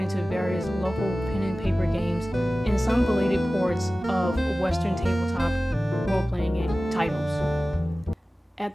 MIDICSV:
0, 0, Header, 1, 5, 480
1, 0, Start_track
1, 0, Tempo, 338028
1, 1373, Time_signature, 3, 2, 24, 8
1, 11547, End_track
2, 0, Start_track
2, 0, Title_t, "Tenor saxophone"
2, 0, Program_c, 0, 66
2, 0, Note_on_c, 0, 67, 84
2, 435, Note_on_c, 0, 69, 81
2, 457, Note_off_c, 0, 67, 0
2, 904, Note_on_c, 0, 67, 85
2, 925, Note_off_c, 0, 69, 0
2, 1194, Note_off_c, 0, 67, 0
2, 1206, Note_on_c, 0, 69, 95
2, 2352, Note_on_c, 0, 64, 86
2, 2373, Note_off_c, 0, 69, 0
2, 2823, Note_on_c, 0, 69, 98
2, 2844, Note_off_c, 0, 64, 0
2, 3300, Note_off_c, 0, 69, 0
2, 3321, Note_on_c, 0, 71, 93
2, 3801, Note_on_c, 0, 69, 96
2, 3822, Note_off_c, 0, 71, 0
2, 4085, Note_off_c, 0, 69, 0
2, 4104, Note_on_c, 0, 71, 112
2, 5251, Note_on_c, 0, 66, 93
2, 5273, Note_off_c, 0, 71, 0
2, 5715, Note_off_c, 0, 66, 0
2, 5732, Note_on_c, 0, 70, 101
2, 6163, Note_off_c, 0, 70, 0
2, 6205, Note_on_c, 0, 72, 106
2, 6639, Note_off_c, 0, 72, 0
2, 6686, Note_on_c, 0, 65, 99
2, 7119, Note_off_c, 0, 65, 0
2, 7172, Note_on_c, 0, 70, 110
2, 7602, Note_off_c, 0, 70, 0
2, 7658, Note_on_c, 0, 72, 103
2, 8138, Note_on_c, 0, 62, 91
2, 8159, Note_off_c, 0, 72, 0
2, 8597, Note_off_c, 0, 62, 0
2, 8623, Note_on_c, 0, 67, 94
2, 8876, Note_off_c, 0, 67, 0
2, 9485, Note_on_c, 0, 68, 75
2, 9566, Note_on_c, 0, 69, 108
2, 9587, Note_off_c, 0, 68, 0
2, 10057, Note_on_c, 0, 62, 98
2, 10079, Note_off_c, 0, 69, 0
2, 11290, Note_off_c, 0, 62, 0
2, 11547, End_track
3, 0, Start_track
3, 0, Title_t, "Grand piano"
3, 0, Program_c, 1, 0
3, 416, Note_on_c, 1, 51, 53
3, 419, Note_on_c, 1, 61, 49
3, 421, Note_on_c, 1, 56, 49
3, 427, Note_on_c, 1, 66, 53
3, 429, Note_on_c, 1, 70, 64
3, 680, Note_off_c, 1, 51, 0
3, 681, Note_off_c, 1, 61, 0
3, 682, Note_off_c, 1, 56, 0
3, 686, Note_off_c, 1, 66, 0
3, 686, Note_off_c, 1, 70, 0
3, 719, Note_on_c, 1, 57, 50
3, 720, Note_on_c, 1, 52, 56
3, 721, Note_on_c, 1, 62, 50
3, 724, Note_on_c, 1, 67, 48
3, 726, Note_on_c, 1, 71, 63
3, 1135, Note_off_c, 1, 52, 0
3, 1135, Note_off_c, 1, 57, 0
3, 1136, Note_off_c, 1, 62, 0
3, 1137, Note_off_c, 1, 67, 0
3, 1138, Note_off_c, 1, 71, 0
3, 1381, Note_on_c, 1, 52, 64
3, 1383, Note_on_c, 1, 62, 55
3, 1384, Note_on_c, 1, 57, 58
3, 1395, Note_on_c, 1, 67, 55
3, 1397, Note_on_c, 1, 71, 66
3, 2709, Note_off_c, 1, 52, 0
3, 2710, Note_off_c, 1, 57, 0
3, 2710, Note_off_c, 1, 62, 0
3, 2716, Note_off_c, 1, 67, 0
3, 2717, Note_off_c, 1, 71, 0
3, 3305, Note_on_c, 1, 66, 60
3, 3306, Note_on_c, 1, 55, 64
3, 3307, Note_on_c, 1, 48, 60
3, 3313, Note_on_c, 1, 71, 57
3, 3315, Note_on_c, 1, 74, 71
3, 4018, Note_off_c, 1, 66, 0
3, 4019, Note_off_c, 1, 55, 0
3, 4020, Note_off_c, 1, 48, 0
3, 4022, Note_off_c, 1, 71, 0
3, 4024, Note_off_c, 1, 74, 0
3, 4252, Note_on_c, 1, 51, 72
3, 4256, Note_on_c, 1, 56, 67
3, 4258, Note_on_c, 1, 61, 65
3, 4260, Note_on_c, 1, 66, 66
3, 4264, Note_on_c, 1, 70, 77
3, 4521, Note_off_c, 1, 51, 0
3, 4523, Note_off_c, 1, 56, 0
3, 4524, Note_off_c, 1, 61, 0
3, 4525, Note_off_c, 1, 66, 0
3, 4527, Note_off_c, 1, 70, 0
3, 4557, Note_on_c, 1, 57, 68
3, 4559, Note_on_c, 1, 52, 78
3, 4561, Note_on_c, 1, 62, 65
3, 4566, Note_on_c, 1, 67, 69
3, 4566, Note_on_c, 1, 71, 84
3, 5590, Note_off_c, 1, 57, 0
3, 5591, Note_off_c, 1, 52, 0
3, 5592, Note_off_c, 1, 62, 0
3, 5594, Note_off_c, 1, 67, 0
3, 5594, Note_off_c, 1, 71, 0
3, 5998, Note_on_c, 1, 52, 72
3, 6003, Note_on_c, 1, 57, 62
3, 6004, Note_on_c, 1, 62, 63
3, 6008, Note_on_c, 1, 67, 63
3, 6012, Note_on_c, 1, 70, 73
3, 6162, Note_off_c, 1, 52, 0
3, 6164, Note_off_c, 1, 57, 0
3, 6165, Note_off_c, 1, 62, 0
3, 6167, Note_off_c, 1, 67, 0
3, 6169, Note_off_c, 1, 70, 0
3, 6963, Note_on_c, 1, 48, 61
3, 6969, Note_on_c, 1, 53, 58
3, 6969, Note_on_c, 1, 58, 55
3, 6978, Note_on_c, 1, 64, 57
3, 6980, Note_on_c, 1, 67, 69
3, 7124, Note_off_c, 1, 48, 0
3, 7127, Note_off_c, 1, 53, 0
3, 7127, Note_off_c, 1, 58, 0
3, 7132, Note_off_c, 1, 64, 0
3, 7133, Note_off_c, 1, 67, 0
3, 8399, Note_on_c, 1, 53, 71
3, 8402, Note_on_c, 1, 58, 67
3, 8403, Note_on_c, 1, 64, 69
3, 8405, Note_on_c, 1, 69, 65
3, 8410, Note_on_c, 1, 72, 74
3, 8561, Note_off_c, 1, 53, 0
3, 8563, Note_off_c, 1, 58, 0
3, 8564, Note_off_c, 1, 64, 0
3, 8565, Note_off_c, 1, 69, 0
3, 8567, Note_off_c, 1, 72, 0
3, 9064, Note_on_c, 1, 51, 72
3, 9069, Note_on_c, 1, 56, 65
3, 9069, Note_on_c, 1, 61, 67
3, 9079, Note_on_c, 1, 66, 63
3, 9083, Note_on_c, 1, 70, 79
3, 9326, Note_off_c, 1, 51, 0
3, 9329, Note_off_c, 1, 56, 0
3, 9329, Note_off_c, 1, 61, 0
3, 9333, Note_off_c, 1, 66, 0
3, 9335, Note_off_c, 1, 70, 0
3, 9365, Note_on_c, 1, 50, 70
3, 9370, Note_on_c, 1, 55, 67
3, 9372, Note_on_c, 1, 60, 65
3, 9375, Note_on_c, 1, 69, 77
3, 9376, Note_on_c, 1, 65, 65
3, 9779, Note_off_c, 1, 50, 0
3, 9781, Note_off_c, 1, 55, 0
3, 9782, Note_off_c, 1, 60, 0
3, 9784, Note_off_c, 1, 65, 0
3, 9784, Note_off_c, 1, 69, 0
3, 10507, Note_on_c, 1, 50, 63
3, 10508, Note_on_c, 1, 55, 57
3, 10509, Note_on_c, 1, 60, 56
3, 10520, Note_on_c, 1, 65, 55
3, 10520, Note_on_c, 1, 69, 67
3, 11217, Note_off_c, 1, 50, 0
3, 11217, Note_off_c, 1, 55, 0
3, 11217, Note_off_c, 1, 60, 0
3, 11223, Note_off_c, 1, 65, 0
3, 11223, Note_off_c, 1, 69, 0
3, 11459, Note_on_c, 1, 52, 57
3, 11464, Note_on_c, 1, 57, 54
3, 11465, Note_on_c, 1, 62, 50
3, 11466, Note_on_c, 1, 67, 55
3, 11471, Note_on_c, 1, 70, 61
3, 11547, Note_off_c, 1, 52, 0
3, 11547, Note_off_c, 1, 57, 0
3, 11547, Note_off_c, 1, 62, 0
3, 11547, Note_off_c, 1, 67, 0
3, 11547, Note_off_c, 1, 70, 0
3, 11547, End_track
4, 0, Start_track
4, 0, Title_t, "Bass clarinet"
4, 0, Program_c, 2, 71
4, 0, Note_on_c, 2, 55, 79
4, 426, Note_on_c, 2, 57, 68
4, 447, Note_off_c, 2, 55, 0
4, 893, Note_on_c, 2, 55, 69
4, 915, Note_off_c, 2, 57, 0
4, 1180, Note_off_c, 2, 55, 0
4, 1189, Note_on_c, 2, 57, 79
4, 2338, Note_on_c, 2, 52, 75
4, 2359, Note_off_c, 2, 57, 0
4, 2817, Note_on_c, 2, 57, 88
4, 2839, Note_off_c, 2, 52, 0
4, 3284, Note_off_c, 2, 57, 0
4, 3293, Note_on_c, 2, 59, 82
4, 3770, Note_on_c, 2, 57, 80
4, 3791, Note_off_c, 2, 59, 0
4, 4065, Note_off_c, 2, 57, 0
4, 4074, Note_on_c, 2, 59, 90
4, 5221, Note_on_c, 2, 54, 73
4, 5243, Note_off_c, 2, 59, 0
4, 5692, Note_off_c, 2, 54, 0
4, 5700, Note_on_c, 2, 58, 88
4, 6146, Note_off_c, 2, 58, 0
4, 6195, Note_on_c, 2, 60, 90
4, 6634, Note_off_c, 2, 60, 0
4, 6666, Note_on_c, 2, 53, 75
4, 7109, Note_off_c, 2, 53, 0
4, 7150, Note_on_c, 2, 58, 95
4, 7590, Note_off_c, 2, 58, 0
4, 7633, Note_on_c, 2, 60, 89
4, 8129, Note_on_c, 2, 50, 77
4, 8151, Note_off_c, 2, 60, 0
4, 8593, Note_off_c, 2, 50, 0
4, 8608, Note_on_c, 2, 55, 79
4, 8868, Note_off_c, 2, 55, 0
4, 9477, Note_on_c, 2, 56, 66
4, 9562, Note_on_c, 2, 57, 93
4, 9583, Note_off_c, 2, 56, 0
4, 10038, Note_on_c, 2, 50, 93
4, 10060, Note_off_c, 2, 57, 0
4, 11281, Note_off_c, 2, 50, 0
4, 11547, End_track
5, 0, Start_track
5, 0, Title_t, "Upright bass"
5, 0, Program_c, 3, 32
5, 0, Note_on_c, 3, 43, 76
5, 392, Note_off_c, 3, 43, 0
5, 400, Note_on_c, 3, 42, 77
5, 872, Note_off_c, 3, 42, 0
5, 887, Note_on_c, 3, 38, 86
5, 1349, Note_off_c, 3, 38, 0
5, 1358, Note_on_c, 3, 35, 86
5, 1832, Note_off_c, 3, 35, 0
5, 1844, Note_on_c, 3, 31, 76
5, 2316, Note_off_c, 3, 31, 0
5, 2322, Note_on_c, 3, 30, 89
5, 2795, Note_off_c, 3, 30, 0
5, 2812, Note_on_c, 3, 31, 79
5, 3280, Note_off_c, 3, 31, 0
5, 3288, Note_on_c, 3, 33, 86
5, 3759, Note_off_c, 3, 33, 0
5, 3775, Note_on_c, 3, 35, 96
5, 4242, Note_off_c, 3, 35, 0
5, 4257, Note_on_c, 3, 38, 79
5, 4723, Note_off_c, 3, 38, 0
5, 4735, Note_on_c, 3, 40, 82
5, 5202, Note_off_c, 3, 40, 0
5, 5218, Note_on_c, 3, 42, 89
5, 5684, Note_off_c, 3, 42, 0
5, 5696, Note_on_c, 3, 41, 79
5, 6163, Note_off_c, 3, 41, 0
5, 6176, Note_on_c, 3, 38, 76
5, 6643, Note_off_c, 3, 38, 0
5, 6654, Note_on_c, 3, 40, 92
5, 7121, Note_off_c, 3, 40, 0
5, 7132, Note_on_c, 3, 41, 86
5, 7600, Note_off_c, 3, 41, 0
5, 7616, Note_on_c, 3, 29, 89
5, 8082, Note_off_c, 3, 29, 0
5, 8097, Note_on_c, 3, 33, 89
5, 8562, Note_off_c, 3, 33, 0
5, 8575, Note_on_c, 3, 34, 80
5, 9041, Note_off_c, 3, 34, 0
5, 9053, Note_on_c, 3, 36, 81
5, 9520, Note_off_c, 3, 36, 0
5, 9531, Note_on_c, 3, 38, 99
5, 9998, Note_off_c, 3, 38, 0
5, 10013, Note_on_c, 3, 41, 82
5, 10479, Note_off_c, 3, 41, 0
5, 10485, Note_on_c, 3, 38, 80
5, 10955, Note_off_c, 3, 38, 0
5, 10977, Note_on_c, 3, 40, 94
5, 11440, Note_off_c, 3, 40, 0
5, 11446, Note_on_c, 3, 41, 80
5, 11547, Note_off_c, 3, 41, 0
5, 11547, End_track
0, 0, End_of_file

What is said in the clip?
into various local pen and paper games and some belated ports of Western tabletop role playing game titles. At